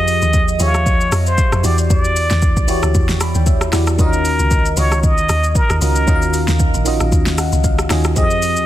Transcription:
0.00 0.21 F2 loud
0.00 0.45 F3 loud
0.00 0.45 F4 medium
0.00 0.45 G4 medium
0.00 0.46 G#4 medium
0.00 0.46 D#5 loud
0.00 0.57 D#5 loud
0.08 open hi-hat medium
0.08 shaker medium
0.22 0.59 D#2 medium
0.22 shaker medium
0.33 kick loud
0.33 shaker medium
0.48 shaker medium
0.59 1.10 D#2 loud
0.59 1.43 F3 medium
0.59 1.44 F4 medium
0.59 1.44 G4 medium
0.59 1.44 G#4 medium
0.59 1.23 C#5 loud
0.59 0.68 E5 medium
0.59 open hi-hat medium
0.59 shaker medium
0.68 1.48 F5 medium
0.74 cross-stick medium
0.74 shaker medium
0.86 kick loud
0.86 shaker medium
1.01 shaker soft
1.12 1.37 F2 medium
1.12 cross-stick loud
1.12 open hi-hat medium
1.12 shaker loud
1.26 1.62 C5 loud
1.26 shaker medium
1.38 kick loud
1.38 shaker medium
1.52 1.64 F2 loud
1.52 cross-stick loud
1.52 shaker medium
1.63 1.89 E2 loud
1.63 2.48 E3 medium
1.63 2.48 E4 medium
1.63 2.48 F#4 medium
1.63 2.49 G4 medium
1.63 1.77 D5 medium
1.63 2.49 D5 medium
1.63 open hi-hat medium
1.63 shaker loud
1.78 shaker medium
1.90 2.29 E2 loud
1.90 2.65 D5 loud
1.90 kick loud
1.90 shaker medium
2.05 shaker medium
2.16 open hi-hat medium
2.16 shaker medium
2.30 2.58 E2 medium
2.30 snare medium
2.30 shaker medium
2.42 kick loud
2.42 shaker medium
2.57 2.82 D2 medium
2.57 kick loud
2.57 shaker medium
2.67 3.52 E3 loud
2.67 3.52 E4 medium
2.67 3.53 F#4 medium
2.67 3.53 G4 medium
2.67 3.53 C#5 loud
2.67 open hi-hat medium
2.67 shaker medium
2.83 2.94 D2 medium
2.83 cross-stick medium
2.83 shaker medium
2.95 3.34 E2 loud
2.95 kick loud
2.95 shaker medium
3.09 snare medium
3.09 shaker soft
3.21 3.34 B5 medium
3.21 cross-stick loud
3.21 open hi-hat medium
3.21 shaker loud
3.35 3.71 D#2 loud
3.35 3.46 G5 medium
3.35 shaker medium
3.46 3.96 E5 medium
3.46 kick loud
3.46 shaker medium
3.61 cross-stick loud
3.61 shaker medium
3.72 3.98 E2 loud
3.72 3.94 E3 medium
3.72 3.94 E4 medium
3.72 3.95 F#4 medium
3.72 3.95 G4 medium
3.72 3.95 D5 loud
3.72 cross-stick loud
3.72 snare medium
3.72 open hi-hat medium
3.72 shaker medium
3.87 cross-stick loud
3.87 shaker medium
3.98 4.38 D#2 loud
3.98 4.62 D#3 loud
3.98 4.62 C#4 medium
3.98 4.63 F4 medium
3.98 4.63 F#4 medium
3.98 4.80 A#4 loud
3.98 4.64 D#5 loud
3.98 kick loud
3.98 shaker medium
4.13 shaker medium
4.25 open hi-hat medium
4.25 shaker medium
4.39 4.76 C#2 medium
4.39 shaker medium
4.51 kick loud
4.51 shaker medium
4.66 shaker medium
4.76 5.28 C#2 loud
4.76 5.61 D#3 medium
4.76 5.61 C#4 medium
4.76 5.61 F4 medium
4.76 5.62 F#4 medium
4.76 5.06 C#5 loud
4.76 5.62 D#5 medium
4.76 open hi-hat medium
4.76 shaker medium
4.92 cross-stick medium
4.92 shaker medium
5.03 5.58 D#5 loud
5.03 kick loud
5.03 shaker medium
5.18 shaker soft
5.29 5.55 D#2 medium
5.29 cross-stick loud
5.29 open hi-hat medium
5.29 shaker loud
5.43 shaker medium
5.55 5.82 A#4 loud
5.55 kick loud
5.55 shaker medium
5.70 5.81 D#2 medium
5.70 cross-stick loud
5.70 shaker medium
5.80 6.07 C#2 loud
5.80 6.02 D#3 medium
5.80 6.03 C#4 medium
5.80 6.03 F4 medium
5.80 6.03 F#4 medium
5.80 6.56 A#4 medium
5.80 6.04 D#5 medium
5.80 open hi-hat medium
5.80 shaker medium
5.96 shaker medium
6.06 6.47 D#2 loud
6.06 6.71 D#3 loud
6.06 6.71 C#4 medium
6.06 6.71 F4 medium
6.06 6.72 F#4 medium
6.06 6.15 D#5 medium
6.06 kick loud
6.06 shaker medium
6.15 6.75 F5 loud
6.22 shaker medium
6.34 open hi-hat medium
6.34 shaker medium
6.48 6.73 D#2 loud
6.48 snare medium
6.48 shaker medium
6.59 kick loud
6.59 shaker medium
6.74 6.99 A#1 medium
6.74 shaker medium
6.85 7.69 D#3 loud
6.85 7.70 C#4 medium
6.85 7.70 F4 medium
6.85 7.70 F#4 medium
6.85 7.71 D#5 loud
6.85 open hi-hat medium
6.85 shaker medium
7.00 7.12 A#1 medium
7.00 cross-stick medium
7.00 shaker medium
7.12 7.51 D#2 medium
7.12 kick loud
7.12 shaker medium
7.26 snare medium
7.26 shaker soft
7.38 7.63 F#5 medium
7.38 cross-stick loud
7.38 open hi-hat medium
7.38 shaker loud
7.52 7.89 C#2 medium
7.52 shaker medium
7.64 7.89 F5 medium
7.64 kick loud
7.64 shaker medium
7.79 cross-stick loud
7.79 shaker medium
7.89 8.18 D#2 loud
7.89 8.11 D#3 medium
7.89 8.11 C#4 medium
7.89 8.12 F4 medium
7.89 8.12 F#4 medium
7.89 8.13 D#5 loud
7.89 8.15 G#5 medium
7.89 cross-stick loud
7.89 snare medium
7.89 open hi-hat medium
7.89 shaker loud
8.04 cross-stick loud
8.04 shaker medium
8.15 8.58 F2 loud
8.15 8.66 F3 loud
8.15 8.66 C4 medium
8.15 8.66 G4 medium
8.15 8.66 G#4 medium
8.15 8.66 D#5 loud
8.15 kick loud
8.15 shaker medium
8.31 shaker medium
8.42 open hi-hat medium
8.42 shaker medium
8.56 8.66 D#2 medium
8.56 shaker medium

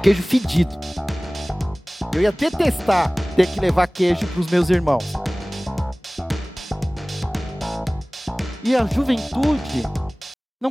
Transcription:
0.04 kick loud
0.04 snare loud
0.04 closed hi-hat medium
0.18 closed hi-hat soft
0.30 open hi-hat loud
0.44 0.92 D2 medium
0.44 kick medium
0.56 kick loud
0.56 closed hi-hat medium
0.70 closed hi-hat soft
0.82 open hi-hat loud
0.96 1.44 D2 medium
0.96 closed hi-hat soft
1.09 kick loud
1.09 snare loud
1.09 closed hi-hat medium
1.23 snare soft
1.23 closed hi-hat soft
1.35 open hi-hat loud
1.49 1.58 G1 medium
1.49 closed hi-hat soft
1.61 1.72 G1 loud
1.61 kick loud
1.61 closed hi-hat medium
1.75 closed hi-hat soft
1.87 open hi-hat loud
2.01 2.11 A#1 medium
2.01 closed hi-hat soft
2.13 kick loud
2.13 snare loud
2.13 closed hi-hat medium
2.27 closed hi-hat soft
2.39 muted slap bass stroke soft
2.39 open hi-hat loud
2.53 3.01 D2 medium
2.53 closed hi-hat soft
2.65 kick loud
2.65 closed hi-hat medium
2.79 snare soft
2.79 closed hi-hat soft
2.91 open hi-hat loud
3.05 3.53 D2 medium
3.05 kick medium
3.05 closed hi-hat soft
3.17 kick loud
3.17 snare loud
3.17 closed hi-hat medium
3.31 closed hi-hat soft
3.43 open hi-hat loud
3.57 3.67 G1 medium
3.57 closed hi-hat soft
3.69 3.81 C2 medium
3.69 kick loud
3.69 closed hi-hat medium
3.83 closed hi-hat soft
3.95 open hi-hat loud
4.09 4.19 E2 medium
4.09 closed hi-hat soft
4.21 kick loud
4.21 snare loud
4.21 closed hi-hat medium
4.36 closed hi-hat soft
4.48 open hi-hat loud
4.61 5.09 G1 medium
4.61 kick medium
4.61 closed hi-hat soft
4.74 kick loud
4.74 closed hi-hat medium
4.88 closed hi-hat soft
5.00 open hi-hat loud
5.14 5.62 G1 medium
5.14 closed hi-hat soft
5.26 kick loud
5.26 snare loud
5.26 closed hi-hat medium
5.40 snare soft
5.40 closed hi-hat soft
5.52 open hi-hat loud
5.66 5.76 C2 medium
5.66 closed hi-hat soft
5.78 5.89 C2 loud
5.78 kick loud
5.78 closed hi-hat medium
5.92 closed hi-hat soft
6.04 open hi-hat loud
6.18 6.28 E2 medium
6.18 closed hi-hat soft
6.30 kick loud
6.30 snare loud
6.30 closed hi-hat medium
6.44 closed hi-hat soft
6.56 muted slap bass stroke soft
6.56 open hi-hat loud
6.70 7.18 G1 medium
6.70 closed hi-hat soft
6.82 kick loud
6.82 closed hi-hat medium
6.97 snare soft
6.97 closed hi-hat soft
7.09 open hi-hat loud
7.22 7.60 G1 medium
7.22 kick medium
7.35 kick loud
7.35 snare loud
7.35 closed hi-hat medium
7.49 closed hi-hat soft
7.61 7.82 A1 loud
7.61 open hi-hat loud
7.75 closed hi-hat soft
7.87 7.98 G1 loud
7.87 kick loud
7.87 closed hi-hat medium
8.01 closed hi-hat soft
8.13 open hi-hat loud
8.27 8.37 A#1 medium
8.27 closed hi-hat soft
8.39 kick loud
8.39 snare loud
8.39 closed hi-hat medium
8.53 closed hi-hat soft
8.65 open hi-hat loud
8.79 9.27 D2 medium
8.79 kick medium
8.79 closed hi-hat soft
8.91 kick loud
8.91 closed hi-hat medium
9.05 closed hi-hat soft
9.17 open hi-hat loud
9.31 9.79 D2 medium
9.31 closed hi-hat soft
9.43 kick loud
9.43 snare loud
9.43 closed hi-hat medium
9.57 snare soft
9.57 closed hi-hat soft
9.69 open hi-hat loud
9.83 9.93 G1 medium
9.83 closed hi-hat soft
9.95 10.07 G1 loud
9.95 kick loud
9.95 closed hi-hat medium
10.09 closed hi-hat soft
10.21 open hi-hat loud

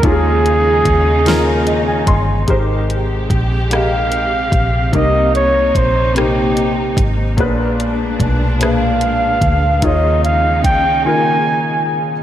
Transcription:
0.00 1.09 D#3 medium
0.00 2.44 G#3 medium
0.00 1.10 A#3 medium
0.00 1.10 C#4 medium
0.00 kick loud
0.00 closed hi-hat medium
0.04 0.82 D#2 loud
0.04 2.47 C#3 medium
0.04 2.46 D#4 medium
0.04 1.11 F4 medium
0.04 0.11 G4 medium
0.04 2.09 G#4 loud
0.12 1.14 G#4 medium
0.46 closed hi-hat soft
0.85 2.04 D#2 medium
0.85 kick medium
0.85 closed hi-hat medium
1.25 2.32 D#3 medium
1.25 2.32 A#3 medium
1.25 2.33 C#4 medium
1.25 2.33 F4 medium
1.25 2.34 A#4 medium
1.25 snare loud
1.25 closed hi-hat medium
1.67 1.86 D#5 medium
1.67 closed hi-hat medium
1.88 2.06 G#5 medium
2.07 2.45 G1 medium
2.07 2.46 C6 medium
2.07 kick loud
2.07 closed hi-hat medium
2.47 3.26 G#1 loud
2.47 7.35 C3 medium
2.47 3.54 G#3 medium
2.47 4.91 G#3 medium
2.47 3.55 D#4 medium
2.47 3.55 G4 medium
2.47 4.91 G4 medium
2.47 3.56 A#4 medium
2.47 3.56 C5 medium
2.47 kick loud
2.47 closed hi-hat medium
2.90 closed hi-hat soft
3.30 4.49 A#1 medium
3.30 kick medium
3.30 closed hi-hat medium
3.69 4.77 G#3 medium
3.69 4.77 D#4 soft
3.69 4.78 G4 medium
3.69 4.78 A#4 soft
3.69 4.79 D#5 medium
3.69 4.90 F5 loud
3.69 cross-stick loud
3.69 closed hi-hat medium
4.12 closed hi-hat soft
4.52 4.90 A#1 medium
4.52 kick medium
4.52 closed hi-hat medium
4.92 5.71 C2 loud
4.92 5.99 C3 medium
4.92 6.00 A#3 medium
4.92 7.36 A#3 medium
4.92 6.00 D#4 medium
4.92 7.36 D#4 medium
4.92 6.01 G4 medium
4.92 6.01 A#4 medium
4.92 5.32 D#5 loud
4.92 kick loud
4.92 closed hi-hat medium
5.35 5.78 C#5 medium
5.35 closed hi-hat soft
5.75 6.94 A#1 medium
5.75 6.18 C5 medium
5.75 kick medium
5.75 closed hi-hat medium
6.15 7.22 C3 medium
6.15 7.22 A#3 medium
6.15 7.23 D#4 medium
6.15 7.08 G4 medium
6.15 7.23 G4 soft
6.15 7.24 C5 medium
6.15 cross-stick loud
6.15 closed hi-hat medium
6.57 closed hi-hat soft
6.97 7.39 G#1 medium
6.97 kick loud
6.97 closed hi-hat medium
7.37 8.16 A#1 loud
7.37 8.44 A#2 medium
7.37 9.80 A#2 medium
7.37 12.22 G#3 medium
7.37 8.45 A#3 medium
7.37 7.45 B3 medium
7.37 9.80 D4 medium
7.37 8.46 G#4 medium
7.37 8.46 B4 medium
7.37 kick loud
7.37 closed hi-hat medium
7.45 8.48 D4 medium
7.80 closed hi-hat soft
8.20 9.39 B1 medium
8.20 kick medium
8.20 closed hi-hat medium
8.59 9.67 A#2 medium
8.59 9.67 A#3 soft
8.59 9.68 D4 medium
8.59 9.68 G#4 medium
8.59 9.68 B4 medium
8.59 9.85 F5 medium
8.59 cross-stick loud
8.59 closed hi-hat medium
9.01 closed hi-hat medium
9.41 9.79 D2 medium
9.41 kick loud
9.41 closed hi-hat medium
9.82 10.65 D#2 loud
9.82 12.22 C#3 medium
9.82 10.89 D#3 medium
9.82 10.89 A#3 medium
9.82 12.22 D#4 medium
9.82 10.90 F4 medium
9.82 10.90 G#4 medium
9.82 10.91 C#5 medium
9.82 10.23 D#5 medium
9.82 kick loud
9.82 closed hi-hat medium
10.24 10.62 F5 medium
10.24 closed hi-hat soft
10.64 11.06 C#2 loud
10.64 11.02 G5 loud
10.64 kick medium
10.64 closed hi-hat medium
11.04 12.12 D#3 medium
11.04 12.12 A#3 medium
11.04 12.12 F4 medium
11.04 12.13 G#4 medium
11.04 12.13 A#4 medium
11.04 11.93 G#5 medium

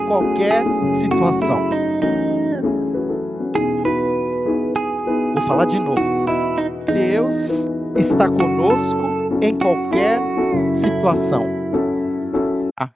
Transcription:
0.00 0.77 F#2 medium
0.00 0.77 C#3 medium
0.00 0.19 A3 medium
0.00 0.20 C#4 medium
0.00 0.20 E4 medium
0.00 0.20 F#4 medium
0.00 0.47 G#4 medium
0.19 0.52 A3 medium
0.19 0.52 C#4 medium
0.19 0.52 E4 medium
0.19 0.52 F#4 medium
0.51 1.11 G#4 medium
0.65 0.98 A3 medium
0.65 0.98 C#4 medium
0.65 0.98 E4 medium
0.65 0.98 F#4 medium
0.81 3.20 F#2 medium
0.81 3.20 C#3 medium
1.10 1.32 A3 medium
1.10 1.33 C#4 medium
1.10 1.33 E4 medium
1.10 1.41 F#4 medium
1.10 1.33 F#4 medium
1.41 1.84 A3 medium
1.41 1.84 C#4 medium
1.41 1.73 E4 medium
1.41 1.85 E4 medium
1.41 1.85 G#4 medium
1.72 2.01 D#4 medium
2.02 2.45 E3 medium
2.02 2.45 A3 medium
2.02 2.45 C#4 medium
2.02 2.59 D#4 medium
2.02 2.45 F#4 medium
2.63 2.95 A3 medium
2.63 2.93 C#4 medium
2.63 2.94 E4 medium
2.63 2.94 G#4 medium
2.94 3.08 F#4 medium
2.94 3.08 B4 medium
3.09 3.38 E4 soft
3.09 3.38 A4 medium
3.39 3.68 C#4 soft
3.39 3.68 F#4 medium
3.54 5.93 E2 medium
3.54 5.93 B2 medium
3.54 3.75 B3 medium
3.54 3.76 D#4 medium
3.54 3.76 E4 medium
3.54 3.76 G#4 medium
3.54 3.85 G#4 medium
3.84 4.27 B3 medium
3.84 4.27 D#4 medium
3.84 4.28 E4 medium
3.84 4.28 F#4 medium
3.84 4.75 B4 medium
4.45 4.88 B3 medium
4.45 4.88 D#4 medium
4.45 4.88 E4 medium
4.45 4.89 G#4 medium
4.76 5.32 G#4 medium
5.06 5.38 B3 medium
5.06 5.38 D#4 medium
5.06 5.38 E4 medium
5.06 5.39 B4 medium
5.37 5.96 G#4 medium
5.51 5.83 B3 medium
5.51 5.84 D#4 medium
5.51 5.84 E4 medium
5.51 5.84 B4 medium
5.96 8.05 E2 medium
5.96 8.05 B2 medium
5.96 6.18 B3 medium
5.96 6.18 D#4 medium
5.96 6.18 E4 medium
5.96 6.25 F#4 medium
5.96 6.19 F#4 medium
6.27 6.70 B3 medium
6.27 6.59 E4 medium
6.27 6.70 E4 medium
6.27 6.70 F#4 medium
6.27 6.70 D#5 medium
6.58 6.66 D#4 medium
6.88 7.31 E3 medium
6.88 7.31 B3 medium
6.88 7.31 D#4 medium
6.88 7.45 D#4 medium
6.88 7.31 G#4 medium
7.48 7.81 B3 medium
7.48 7.81 D#4 medium
7.48 7.81 E4 medium
7.48 7.81 B4 medium
7.94 8.09 B3 medium
7.94 8.10 D#4 medium
7.94 8.08 E4 medium
7.94 8.10 B4 medium
8.09 10.48 F#2 medium
8.09 10.48 C#3 medium
8.09 8.58 C#4 medium
8.09 8.58 E4 medium
8.09 8.58 F#4 medium
8.09 8.58 A4 medium
8.40 8.70 F#4 medium
8.70 9.13 C#4 medium
8.70 9.13 E4 medium
8.70 9.13 F#4 medium
8.70 9.27 A4 medium
8.70 9.13 A4 medium
9.31 9.74 C#4 medium
9.31 9.74 E4 medium
9.31 9.74 F#4 medium
9.31 9.74 A4 medium
9.61 9.91 F#4 medium
9.91 10.23 C#4 medium
9.91 10.24 E4 medium
9.91 10.24 F#4 medium
9.91 10.59 F#4 medium
9.91 10.24 A4 medium
10.37 10.69 C#4 medium
10.37 10.69 E4 medium
10.37 10.69 F#4 medium
10.37 10.70 A4 medium
10.52 12.71 F#2 medium
10.52 12.71 C#3 medium
10.59 10.84 E4 medium
10.82 11.04 C#4 medium
10.82 11.04 E4 medium
10.82 12.61 E4 medium
10.82 11.04 F#4 medium
10.82 11.04 A4 medium
11.12 11.55 C#4 medium
11.12 11.55 E4 medium
11.12 11.56 F#4 medium
11.12 11.56 A4 medium
11.73 12.16 C#4 medium
11.73 12.16 E4 medium
11.73 12.16 F#4 medium
11.73 12.16 A4 medium
12.33 12.66 C#4 medium
12.33 12.66 E4 medium
12.33 12.66 F#4 medium
12.33 12.66 A4 medium

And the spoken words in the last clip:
qualquer situação. Vou falar de novo. Deus está conosco em qualquer situação. Ah,